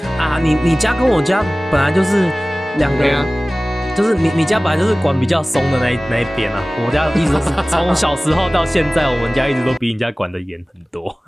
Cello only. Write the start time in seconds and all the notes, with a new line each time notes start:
0.04 D#4
0.38 F#4
1.07 G#4
1.42 A4
2.79 G#4
3.50 F#4
4.16 F#4
4.52 D#4
5.55 F#4
5.89 E4
6.58 D#4
6.91 E4
7.27 C#4
7.61 D#4
8.30 E4